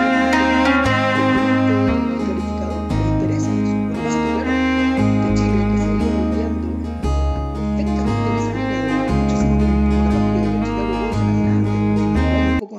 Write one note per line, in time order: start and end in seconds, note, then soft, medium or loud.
0.00 0.81 D#2 medium
0.00 0.15 G#3 medium
0.00 0.14 C4 medium
0.00 1.90 C4 loud
0.00 0.14 D#4 medium
0.00 0.32 F4 medium
0.00 0.13 G#4 medium
0.13 0.31 G#3 soft
0.13 0.32 C4 soft
0.13 0.32 D#4 soft
0.13 0.33 G#4 soft
0.32 0.84 G#3 medium
0.32 0.85 C4 medium
0.32 0.66 D#4 medium
0.32 0.85 D#4 medium
0.32 0.85 G#4 medium
0.65 0.85 C#4 medium
0.84 1.16 G#2 medium
0.84 1.34 G#2 medium
0.84 1.15 D#3 medium
0.84 1.15 G#3 medium
0.84 1.15 C4 medium
0.84 2.36 C4 medium
0.84 1.15 D#4 medium
0.84 1.14 G#4 medium
1.15 1.37 G#2 soft
1.15 1.36 D#3 soft
1.15 1.35 G#3 medium
1.15 1.36 C4 medium
1.15 1.36 D#4 medium
1.15 1.36 G#4 medium
1.35 1.85 G#2 medium
1.35 2.19 G#3 medium
1.35 2.19 C4 medium
1.35 2.18 D#4 medium
1.35 2.18 G#4 medium
1.87 2.87 D#2 medium
1.87 2.21 A#3 medium
2.19 2.71 G#3 medium
2.19 2.37 G#3 soft
2.19 2.38 C4 soft
2.19 2.38 D#4 soft
2.19 2.39 G#4 soft
2.38 2.70 G#3 medium
2.38 2.71 C4 medium
2.38 2.70 D#4 medium
2.38 2.69 G#4 medium
2.70 2.90 G#3 soft
2.70 2.90 C4 soft
2.70 2.90 D#4 soft
2.70 2.90 G#4 soft
2.89 3.21 G#1 medium
2.89 3.42 G#2 medium
2.89 3.42 D#3 medium
2.89 3.41 A#3 medium
2.89 3.41 C4 medium
2.89 3.43 D#4 medium
2.89 3.43 G#4 medium
3.23 3.91 G#1 medium
3.42 3.90 G#3 medium
3.42 3.93 A#3 medium
3.42 3.94 C4 medium
3.42 3.95 D#4 soft
3.42 3.96 G#4 medium
3.94 4.93 D#2 medium
3.94 4.26 G#2 medium
3.94 4.26 D#3 medium
3.94 4.42 A#3 medium
3.94 4.26 A#3 medium
3.94 4.26 C4 medium
3.94 4.26 D#4 medium
3.94 4.25 G#4 medium
4.26 4.79 A#3 soft
4.26 4.78 C4 soft
4.26 4.78 D#4 soft
4.26 4.77 G#4 soft
4.46 4.99 C4 medium
4.77 4.96 A#3 soft
4.77 4.97 C4 soft
4.77 4.97 D#4 soft
4.77 4.97 G#4 soft
4.97 5.28 G#1 medium
4.97 5.48 G#2 medium
4.97 5.49 D#3 medium
4.97 6.83 G#3 medium
4.97 5.48 A#3 medium
4.97 5.48 C4 medium
4.97 5.50 D#4 medium
4.97 5.51 G#4 medium
5.29 5.97 G#1 medium
5.49 5.80 A#3 soft
5.49 5.80 C4 medium
5.49 5.79 D#4 medium
5.49 5.79 G#4 medium
5.80 6.00 A#3 soft
5.80 6.00 C4 soft
5.80 6.00 D#4 soft
5.80 6.00 G#4 soft
6.00 6.99 D#2 medium
6.00 6.32 G#2 medium
6.00 6.32 D#3 medium
6.00 6.32 A#3 medium
6.00 6.31 C4 medium
6.00 6.31 D#4 medium
6.00 6.30 G#4 medium
6.31 6.84 A#3 soft
6.31 6.83 C4 soft
6.31 6.85 D#4 soft
6.31 6.84 G#4 soft
6.84 7.03 A#3 soft
6.84 7.03 C4 soft
6.84 7.02 D#4 soft
6.84 7.03 G#4 soft
7.03 7.33 C#2 medium
7.03 7.54 C#3 medium
7.03 7.54 G#3 medium
7.03 7.55 D#4 medium
7.03 7.55 F4 medium
7.03 7.57 G#4 medium
7.36 8.03 C#2 medium
7.53 8.06 G#3 medium
7.53 7.86 G#3 soft
7.53 7.87 D#4 medium
7.53 7.86 F4 medium
7.53 7.85 G#4 medium
7.86 8.06 D#4 soft
7.86 8.06 F4 soft
7.86 8.06 G#4 soft
8.05 9.05 G#1 medium
8.05 8.38 C#3 medium
8.05 8.38 G#3 medium
8.05 8.55 A#3 medium
8.05 8.38 D#4 medium
8.05 8.37 F4 medium
8.05 8.36 G#4 medium
8.38 8.90 D#4 soft
8.38 8.89 F4 soft
8.38 8.88 G#4 soft
8.56 9.09 C4 medium
8.88 9.07 D#4 soft
8.88 9.08 F4 soft
8.88 9.08 G#4 soft
9.07 9.38 C#2 medium
9.07 9.59 C#3 medium
9.07 10.63 G#3 medium
9.07 9.59 G#3 medium
9.07 9.60 D#4 medium
9.07 9.60 F4 medium
9.07 9.61 G#4 medium
9.40 10.07 C#2 medium
9.59 9.91 G#3 medium
9.59 9.91 D#4 medium
9.59 9.91 F4 medium
9.59 9.89 G#4 medium
9.91 10.10 D#4 soft
9.91 10.11 F4 soft
9.91 10.11 G#4 soft
10.10 11.09 G#1 medium
10.10 10.42 C#3 medium
10.10 10.42 G#3 medium
10.10 10.42 D#4 medium
10.10 10.42 F4 medium
10.10 10.41 G#4 medium
10.43 10.95 D#4 soft
10.43 10.93 F4 soft
10.43 10.93 G#4 soft
10.62 11.14 A#3 medium
10.93 11.12 D#4 soft
10.93 11.13 F4 soft
10.93 11.12 G#4 soft
11.12 11.43 G#1 medium
11.12 11.64 G#2 medium
11.12 11.64 D#3 medium
11.12 11.63 G#3 medium
11.12 11.64 G#3 medium
11.12 11.65 D#4 medium
11.12 11.64 G#4 medium
11.12 11.66 A#4 medium
11.44 12.12 G#1 medium
11.64 11.96 G#3 medium
11.64 12.17 G#3 medium
11.64 11.97 D#4 medium
11.64 11.96 G#4 medium
11.64 11.95 A#4 medium
11.96 12.15 G#3 soft
11.96 12.16 D#4 soft
11.96 12.16 G#4 soft
11.96 12.16 A#4 soft
12.14 12.60 D#2 medium
12.14 12.48 G#2 medium
12.14 12.48 D#3 medium
12.14 12.48 G#3 medium
12.14 12.60 C4 medium
12.14 12.48 D#4 medium
12.14 12.47 G#4 medium
12.14 12.46 A#4 medium
12.47 12.60 G#3 soft
12.47 12.60 D#4 soft
12.47 12.60 G#4 soft
12.47 12.60 A#4 soft